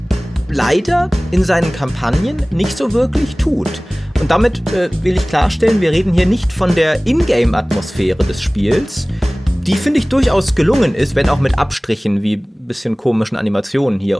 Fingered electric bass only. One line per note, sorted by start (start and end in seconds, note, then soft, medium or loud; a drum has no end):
0.11 0.40 A#1 loud
0.49 0.69 C2 medium
0.87 0.97 A#1 medium
0.99 1.09 D2 medium
1.12 1.32 D#2 medium
1.37 1.77 A#1 medium
1.89 2.08 A1 medium
2.13 2.43 A#1 loud
2.51 2.71 C2 medium
2.89 2.99 A#1 medium
3.02 3.32 D2 medium
3.39 3.79 D#2 medium
3.90 4.10 G1 medium
4.16 4.45 G#1 medium
4.53 4.73 A#1 medium
4.92 5.02 G#1 medium
5.03 5.14 C2 medium
5.29 muted fingered electric bass stroke soft
5.42 5.81 D#2 medium
5.93 6.13 G1 medium
6.18 6.48 G#1 medium
6.56 6.76 A#1 medium
6.94 7.04 G#1 medium
7.06 7.16 C2 loud
7.32 muted fingered electric bass stroke soft
7.45 7.84 D#2 medium
7.95 8.15 E1 medium
8.21 8.50 F1 loud
8.59 8.79 G1 medium
8.97 9.07 F1 medium
9.09 9.19 A1 loud
9.22 9.42 C2 medium
9.47 9.86 F2 medium
9.97 10.17 F1 medium
10.23 10.53 F#1 loud
10.62 10.81 G#1 medium
10.99 11.09 F#1 medium
11.12 11.22 A#1 medium
11.25 11.44 F#2 loud
11.49 11.74 F#1 medium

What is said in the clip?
leider in seinen Kampagnen nicht so wirklich tut. Und damit äh, will ich klarstellen, wir reden hier nicht von der Ingame-Atmosphäre des Spiels, die finde ich durchaus gelungen ist, wenn auch mit Abstrichen wie bisschen komischen Animationen hier